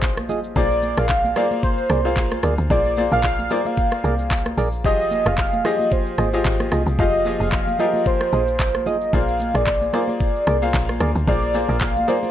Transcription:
Already playing: log drum bass A#1, grand piano F3 F4 G4 G#4 D5 D#5, soft synth lead C5, downlifter
0.02 kick, clap, shaker
0.17 cross-stick, high conga, shaker
0.29 log drum bass G#1, synth stab F4 G#4 D#5, high conga, low conga, shaker
0.44 shaker
0.56 log drum bass A#1, grand piano A#3 F4 G#4 C5 D5, soft synth lead D5, kick, low conga, shaker
0.70 shaker
0.82 high conga, shaker
0.97 log drum bass A#1, synth stab G#4 A#4 D5, soft synth lead F5, cross-stick, high conga, shaker
1.09 kick, clap, shaker
1.24 high conga, shaker
1.36 grand piano A#3 F4 G#4 C5 F5, synth stab G#4 A#4 D5, soft synth lead D5, cross-stick, low conga, shaker
1.51 high conga, shaker
1.63 soft synth lead C5, kick, shaker
1.78 shaker
1.90 log drum bass C2, synth stab G#4 A#4 D5, cross-stick, high conga, shaker
2.05 grand piano A#3 F4 G#4 C5 F5, shaker
2.16 log drum bass A#1, kick, clap, shaker
2.31 cross-stick, high conga, shaker
2.43 log drum bass D2, synth stab G#4 A#4 D5, cross-stick, high conga, low conga, shaker
2.58 log drum bass D2, shaker
2.70 log drum bass A#1, grand piano A#3 F4 G#4 C5 D5, soft synth lead D5, kick, low conga, shaker
2.85 shaker
2.97 grand piano A#3 F4 G#4 C5 D5, high conga, shaker
3.11 log drum bass A#1, synth stab G#4 A#4 D5, soft synth lead F5, high conga, shaker
3.24 kick, clap, shaker
3.39 high conga, shaker
3.50 grand piano A#3 F4 G#4 C5 D5, synth stab G#4 A#4 D5, soft synth lead D5, low conga, shaker
3.65 soft synth lead F5, high conga, shaker
3.77 kick, shaker
3.92 cross-stick, shaker
4.04 log drum bass C2, synth stab G#4 A#4 D5, high conga, shaker
4.19 shaker
4.31 kick, clap, shaker
4.46 cross-stick, high conga, shaker
4.58 log drum bass A#1, synth stab G#4 A#4 D5, open hi-hat, high conga, low conga, shaker
4.72 shaker
4.84 log drum bass F1, grand piano F3 F4 G4 G#4 D#5, soft synth lead D#5, kick, low conga, shaker
4.99 shaker
5.11 high conga, shaker
5.26 log drum bass F1, synth stab F4 G#4 D#5, soft synth lead F5, cross-stick, high conga, shaker
5.38 kick, clap, shaker
5.53 high conga, shaker
5.65 grand piano F3 F4 G4 G#4 D#5, synth stab F4 G#4 D#5, soft synth lead D#5, cross-stick, low conga, shaker
5.79 high conga, shaker
5.91 soft synth lead C5, kick, shaker
6.06 shaker
6.18 log drum bass G#1, synth stab F4 G#4 D#5, cross-stick, high conga, shaker
6.33 grand piano F3 F4 G4 G#4 D#5, shaker
6.45 log drum bass G#1, kick, clap, shaker
6.60 cross-stick, high conga, shaker
6.72 log drum bass C2, synth stab F4 G#4 D#5, cross-stick, high conga, low conga, shaker
6.87 log drum bass C2, shaker
6.99 log drum bass F1, grand piano F3 F4 G4 G#4 F5, soft synth lead D#5, kick, low conga, shaker
7.13 shaker
7.25 grand piano F3 F4 G4 G#4 D#5, high conga, shaker
7.40 log drum bass F1, synth stab F4 G#4 D#5, soft synth lead F5, high conga, shaker
7.52 kick, clap, shaker
7.67 high conga, shaker
7.79 grand piano F3 F4 G4 G#4 A#4, synth stab F4 G#4 D#5, soft synth lead D#5, low conga, shaker
7.94 high conga, shaker
8.06 soft synth lead C5, kick, shaker
8.21 cross-stick, shaker
8.33 log drum bass A#1, synth stab F4 G#4 D#5, high conga, shaker
8.48 shaker
8.60 kick, clap, shaker
8.74 cross-stick, high conga, shaker
8.86 log drum bass G#1, synth stab F4 G#4 D#5, soft synth lead D#5, high conga, low conga, shaker
9.01 shaker
9.13 log drum bass A#1, grand piano A#3 F4 G#4 C5 D5, soft synth lead F5, kick, low conga, shaker
9.28 shaker
9.39 high conga, shaker
9.54 log drum bass A#1, synth stab G#4 A#4 D5, soft synth lead D5, cross-stick, high conga, shaker
9.67 kick, clap, shaker
9.81 high conga, shaker
9.93 grand piano A#3 F4 G#4 C5 D5, synth stab G#4 A#4 D5, soft synth lead C5, cross-stick, low conga, shaker
10.08 soft synth lead D5, high conga, shaker
10.20 kick, shaker
10.35 shaker
10.47 log drum bass C2, synth stab G#4 A#4 D5, cross-stick, high conga, shaker
10.62 grand piano A#3 F4 G#4 C5 F5, shaker
10.74 log drum bass A#1, kick, clap, shaker
10.89 cross-stick, high conga, shaker
11.00 log drum bass D2, synth stab G#4 A#4 D5, cross-stick, high conga, low conga, shaker
11.15 log drum bass D2, shaker
11.28 log drum bass A#1, grand piano A#3 F4 G#4 C5 F5, soft synth lead D5, kick, low conga, shaker
11.42 shaker
11.54 grand piano A#3 F4 G#4 C5 D5, high conga, shaker
11.69 log drum bass A#1, synth stab G#4 A#4 D5, soft synth lead F5, high conga, shaker
11.81 kick, clap, shaker
11.96 high conga, shaker
12.08 grand piano A#3 F4 G#4 C5 D5, synth stab G#4 A#4 D5, soft synth lead C5, low conga, shaker
12.23 high conga, shaker

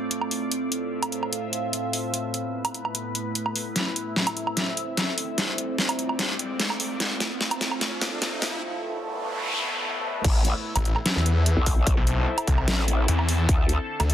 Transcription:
Already playing: ambient pad A2 A3 C4 F4 D5
0.11 closed hi-hat
0.21 low woodblock
0.31 open hi-hat
0.51 ambient pad C4 F4 E5, closed hi-hat
0.72 closed hi-hat
1.03 closed hi-hat, low woodblock
1.12 closed hi-hat
1.23 low woodblock
1.33 closed hi-hat
1.53 closed hi-hat
1.73 closed hi-hat
1.93 open hi-hat
2.14 ambient pad B3 E4 B4, closed hi-hat
2.34 closed hi-hat
2.65 closed hi-hat, low woodblock
2.74 closed hi-hat
2.85 low woodblock
2.95 closed hi-hat
3.15 closed hi-hat
3.35 closed hi-hat
3.46 low woodblock
3.56 open hi-hat
3.76 ambient pad C4 E5, snare, closed hi-hat, riser
3.96 closed hi-hat
4.16 snare
4.27 closed hi-hat, low woodblock
4.37 closed hi-hat
4.47 low woodblock
4.57 snare, closed hi-hat
4.77 closed hi-hat
4.97 snare, closed hi-hat
5.18 open hi-hat
5.38 ambient pad A2 F4 D5, snare, closed hi-hat
5.58 closed hi-hat
5.78 snare
5.89 closed hi-hat, low woodblock
5.99 closed hi-hat
6.09 low woodblock
6.19 snare, closed hi-hat
6.39 closed hi-hat
6.60 snare, closed hi-hat
6.70 low woodblock
6.80 open hi-hat
7.00 ambient pad A2 A3 E5, snare, closed hi-hat
7.20 snare, closed hi-hat
7.41 snare
7.51 closed hi-hat, low woodblock
7.61 snare, closed hi-hat
7.71 low woodblock
7.81 snare, closed hi-hat
8.02 snare, closed hi-hat
8.22 snare, closed hi-hat
8.42 snare, open hi-hat
8.62 ambient pad B3 E4 B4, noise sweep
10.24 wobble bass A1, ambient pad C4 E4 A4, kick, closed hi-hat, crash
10.45 closed hi-hat
10.76 detuned saw bass A1, closed hi-hat, low woodblock
10.85 closed hi-hat
10.96 low woodblock
11.06 snare, closed hi-hat
11.16 detuned saw bass E2
11.26 closed hi-hat
11.46 closed hi-hat
11.57 wobble bass B1
11.66 kick, open hi-hat
11.87 kick, closed hi-hat
11.97 detuned saw bass B1
12.07 closed hi-hat
12.38 closed hi-hat, low woodblock
12.47 detuned saw bass C2, kick, closed hi-hat
12.58 low woodblock
12.68 wobble bass A1, snare, closed hi-hat
12.88 closed hi-hat
13.08 detuned saw bass E2, closed hi-hat
13.19 low woodblock
13.29 open hi-hat
13.49 wobble bass D2, ambient pad D3 D4 F4 A5, kick, closed hi-hat
13.69 closed hi-hat
14.00 detuned saw bass D2, closed hi-hat, low woodblock
14.10 closed hi-hat

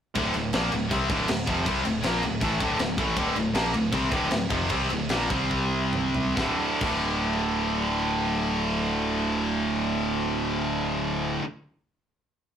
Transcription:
0.15 picked electric bass D1, distorted electric guitar D2 A2 D3, kick, crash
0.34 picked electric bass D1, distorted electric guitar D2 A2, crash
0.53 picked electric bass A#1, distorted electric guitar A#2 F3 A#3, snare, crash
0.72 picked electric bass D1, distorted electric guitar D2 A2, crash
0.91 picked electric bass C2, distorted electric guitar C3 G3 C4, kick, crash
1.09 picked electric bass D1, distorted electric guitar D2 A2 D3, kick, crash
1.28 picked electric bass D1, distorted electric guitar D2 A2, snare, crash
1.47 picked electric bass F1, distorted electric guitar F2 C3 F3, kick, crash
1.66 picked electric bass C2, distorted electric guitar C3 G3 C4, kick, crash
1.85 picked electric bass D1, distorted electric guitar D2 A2, crash
2.03 picked electric bass A#1, distorted electric guitar A#2 F3 A#3, snare, crash
2.23 picked electric bass D1, distorted electric guitar D2 A2, crash
2.41 picked electric bass A1, distorted electric guitar A2 E3 A3, kick, crash
2.60 picked electric bass D1, distorted electric guitar D2 A2 D3, kick, crash
2.79 picked electric bass D1, distorted electric guitar D2 A2, snare, crash
2.98 picked electric bass A1, distorted electric guitar A2 E3 A3, kick, crash
3.17 picked electric bass D1, distorted electric guitar D2 A2 D3, kick, crash
3.35 picked electric bass D1, distorted electric guitar D2 A2, crash
3.53 picked electric bass A#1, distorted electric guitar A#2 F3 A#3, snare, crash
3.73 picked electric bass D1, distorted electric guitar D2 A2, crash
3.92 picked electric bass C2, distorted electric guitar C3 G3 C4, kick, crash
4.11 picked electric bass D1, distorted electric guitar D2 A2 D3, kick, crash
4.30 picked electric bass D1, distorted electric guitar D2 A2, snare, crash
4.49 picked electric bass F1, distorted electric guitar F2 C3 F3, kick, crash
4.70 picked electric bass C2, distorted electric guitar C3 G3 C4, kick, crash
4.90 picked electric bass D1, distorted electric guitar D2 A2, crash
5.09 picked electric bass A#1, distorted electric guitar A#2 F3 A#3, snare, crash
5.30 picked electric bass C2, distorted electric guitar C3 G3 C4, kick, crash
5.51 kick
5.93 mid tom
6.15 floor tom
6.35 picked electric bass D1, distorted electric guitar D2 A2, kick, snare
6.39 distorted electric guitar D3
6.80 picked electric bass D1, distorted electric guitar D2 A2, kick, crash
6.84 distorted electric guitar D3

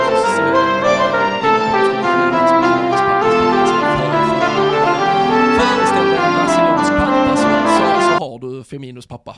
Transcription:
Already playing: double bass section A1, harpsichord A2, cello section A2, viola section C4, trumpet C5
0.09 trumpet A4, violin section A4 A5
0.23 double bass section G1, cello section G2, harpsichord G2, viola section E4, trumpet A#4, violin section A#4 A#5
0.53 trumpet C5, violin section C5 C6
0.83 double bass section G2, cello section G3, harpsichord G3 A#3 E4, viola section D4, trumpet D5, violin section D5 D6
0.98 trumpet C5, violin section C5 C6
1.13 trumpet A#4, violin section A#4 A#5
1.43 double bass section A1, cello section A2, harpsichord A2, viola section C4, trumpet A4, violin section A4 A5
1.73 violin section G4 G5, trumpet G4
2.02 double bass section E1, harpsichord E2 C4 F4, cello section E2, viola section C4, trumpet F4, violin section F4 F5
2.32 trumpet E4, violin section E4 E5
2.62 cello section C2, harpsichord C2 C4 F4, double bass section C2, viola section F4, trumpet F4, violin section F4 F5
2.92 trumpet G4, violin section G4 G5
3.21 double bass section E1, cello section E2, harpsichord E2 C4 F4, trumpet A4, violin section A4 A5
3.51 trumpet G4, violin section G4 G5
3.66 trumpet F4, violin section F4 F5
3.81 double bass section D2, harpsichord D2, cello section D2, trumpet D4, violin section D4 D5
4.11 trumpet E4, violin section E4 E5
4.40 double bass section D2, harpsichord D3 A3 D4 F4, cello section D3, viola section D4, trumpet F4, violin section F4 F5
4.56 violin section G4 G5, trumpet G4
4.70 trumpet A4, violin section A4 A5
4.85 trumpet F4, violin section F4 F5
4.99 double bass section E1, cello section E2, harpsichord E2, viola section C#4, violin section G4 G5, trumpet G4
5.28 violin section A4 A5, trumpet A4
5.58 double bass section G1, harpsichord G2 C#4 G4, cello section G2, violin section B4 B5, trumpet B4
5.73 violin section A4 A5, trumpet A4
5.88 violin section G4 G5, trumpet G4
6.18 double bass section F1, cello section F2, harpsichord F2, viola section D4, trumpet F4, violin section F4 F5
6.47 trumpet E4, violin section E4 E5
6.77 double bass section G1, harpsichord G2 A3 D4, cello section G2, trumpet D4, violin section D4 D5, viola section D4
7.06 violin section C4 C5, trumpet C4
7.36 double bass section A1, harpsichord A2 A3 D4, cello section A2, violin section D4 D5, trumpet D4, viola section F4
7.65 trumpet E4, violin section E4 E5
7.80 violin section G4 G5, trumpet G4
7.96 double bass section G1, cello section G2, harpsichord G2 A3 D4, viola section F4, violin section F4 F5, trumpet F4

